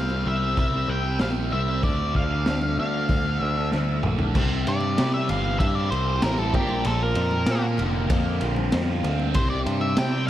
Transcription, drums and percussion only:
0.10 high conga
0.26 low conga
0.57 kick, open hi-hat, high conga
1.19 snare, open hi-hat
1.35 high conga
1.51 low conga
1.83 kick, open hi-hat
2.15 kick
2.46 snare, open hi-hat
2.61 high conga
2.77 low conga
3.09 kick, open hi-hat, high conga
3.72 snare, high conga
3.88 high conga
4.03 mid tom, low conga
4.18 floor tom, low conga
4.35 kick, crash
4.67 ride
4.81 high conga
4.98 snare, ride
5.28 ride, low conga
5.60 kick, ride
5.92 ride
6.22 snare, ride
6.38 high conga
6.53 kick, ride, low conga
6.69 high conga
6.85 ride
7.15 ride
7.31 high conga
7.46 snare, ride
7.78 ride, low conga
8.10 kick, ride
8.41 ride
8.56 high conga
8.72 snare, ride
8.88 high conga
9.03 ride, low conga
9.19 high conga
9.34 kick, ride
9.66 ride
9.81 high conga
9.97 snare, ride

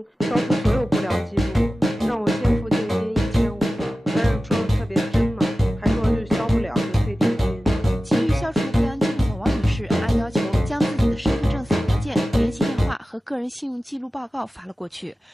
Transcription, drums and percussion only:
0.20 snare
0.35 snare
0.50 snare
0.65 kick, closed hi-hat
0.92 snare, closed hi-hat
1.10 closed hi-hat
1.37 kick, snare, closed hi-hat
1.55 kick, closed hi-hat
1.82 snare, closed hi-hat
2.00 closed hi-hat
2.27 snare, closed hi-hat
2.45 kick, closed hi-hat
2.71 snare, closed hi-hat
2.90 closed hi-hat
3.16 kick, snare, closed hi-hat
3.34 kick, closed hi-hat
3.61 snare, closed hi-hat
3.79 snare
4.06 snare
4.15 snare
4.24 kick, closed hi-hat
4.51 snare, closed hi-hat
4.69 kick, closed hi-hat
4.96 snare, closed hi-hat
5.14 kick, closed hi-hat
5.41 snare, closed hi-hat
5.59 kick, closed hi-hat
5.86 kick, snare, closed hi-hat
6.04 kick, closed hi-hat
6.31 snare, closed hi-hat
6.49 kick, closed hi-hat
6.76 snare, closed hi-hat
6.94 kick, closed hi-hat
7.21 snare, closed hi-hat
7.39 kick, closed hi-hat
7.66 kick, snare, closed hi-hat
7.84 kick, closed hi-hat
8.11 snare, closed hi-hat
8.29 kick, closed hi-hat
8.56 snare, closed hi-hat
8.74 kick, closed hi-hat
9.01 snare, closed hi-hat
9.19 kick, closed hi-hat
9.46 kick, snare, closed hi-hat
9.64 kick, closed hi-hat
9.90 snare, closed hi-hat
10.09 kick, closed hi-hat
10.35 snare, closed hi-hat
10.53 kick, closed hi-hat
10.80 snare, closed hi-hat
10.99 kick, closed hi-hat
11.26 kick, snare, closed hi-hat
11.44 kick, closed hi-hat
11.71 snare, closed hi-hat
11.88 kick, closed hi-hat
12.16 snare, closed hi-hat
12.33 kick, closed hi-hat
12.61 snare, closed hi-hat
12.78 kick, closed hi-hat

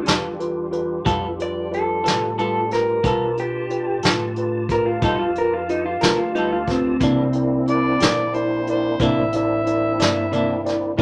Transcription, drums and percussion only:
0.06 snare, closed hi-hat
0.40 closed hi-hat
0.73 closed hi-hat
1.06 kick, closed hi-hat
1.40 closed hi-hat
1.73 closed hi-hat
2.05 snare, closed hi-hat
2.39 closed hi-hat
2.71 snare, closed hi-hat
3.04 kick, closed hi-hat
3.37 closed hi-hat
3.70 closed hi-hat
4.03 snare, closed hi-hat
4.36 closed hi-hat
4.69 kick, closed hi-hat
5.02 kick, closed hi-hat
5.35 closed hi-hat
5.69 closed hi-hat
6.01 snare, closed hi-hat
6.35 closed hi-hat
6.67 kick, snare, closed hi-hat
7.00 kick, closed hi-hat
7.33 closed hi-hat
7.67 closed hi-hat
8.00 snare, closed hi-hat
8.34 closed hi-hat
8.67 closed hi-hat
9.00 kick, closed hi-hat
9.32 closed hi-hat
9.66 closed hi-hat
9.99 snare, closed hi-hat
10.33 closed hi-hat
10.66 snare, closed hi-hat
10.99 kick

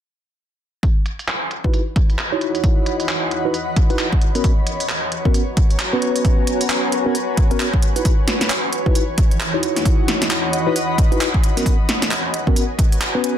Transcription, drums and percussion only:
0.83 kick, closed hi-hat
1.06 closed hi-hat
1.19 closed hi-hat
1.28 clap, closed hi-hat
1.51 closed hi-hat
1.64 kick
1.74 closed hi-hat
1.96 kick, closed hi-hat
2.10 closed hi-hat
2.19 clap, closed hi-hat
2.41 closed hi-hat
2.55 closed hi-hat
2.64 kick, closed hi-hat
2.86 closed hi-hat
3.00 closed hi-hat
3.09 clap, closed hi-hat
3.31 closed hi-hat
3.54 closed hi-hat
3.76 kick, closed hi-hat
3.90 closed hi-hat
3.99 clap, closed hi-hat
4.13 kick
4.21 closed hi-hat
4.35 closed hi-hat
4.44 kick, closed hi-hat
4.67 closed hi-hat
4.80 closed hi-hat
4.89 clap, closed hi-hat
5.12 closed hi-hat
5.25 kick
5.34 closed hi-hat
5.57 kick, closed hi-hat
5.70 closed hi-hat
5.80 clap, closed hi-hat
6.02 closed hi-hat
6.16 closed hi-hat
6.25 kick, closed hi-hat
6.47 closed hi-hat
6.61 closed hi-hat
6.70 clap, closed hi-hat
6.92 closed hi-hat
7.15 closed hi-hat
7.37 kick, closed hi-hat
7.51 closed hi-hat
7.60 clap, closed hi-hat
7.74 kick
7.82 closed hi-hat
7.96 closed hi-hat
8.05 kick, closed hi-hat
8.28 snare, closed hi-hat
8.41 snare, closed hi-hat
8.50 clap, closed hi-hat
8.73 closed hi-hat
8.86 kick
8.95 closed hi-hat
9.18 kick, closed hi-hat
9.31 closed hi-hat
9.40 clap, closed hi-hat
9.63 closed hi-hat
9.76 snare, closed hi-hat
9.85 kick, closed hi-hat
10.08 snare, closed hi-hat
10.22 snare, closed hi-hat
10.31 clap, closed hi-hat
10.53 closed hi-hat
10.76 closed hi-hat
10.98 kick, closed hi-hat
11.12 closed hi-hat
11.21 clap, closed hi-hat
11.34 kick
11.44 closed hi-hat
11.57 snare, closed hi-hat
11.66 kick, closed hi-hat
11.89 snare, closed hi-hat
12.02 snare, closed hi-hat
12.11 clap, closed hi-hat
12.34 closed hi-hat
12.47 kick
12.56 closed hi-hat
12.79 kick, closed hi-hat
12.92 closed hi-hat
13.01 clap, closed hi-hat
13.24 closed hi-hat

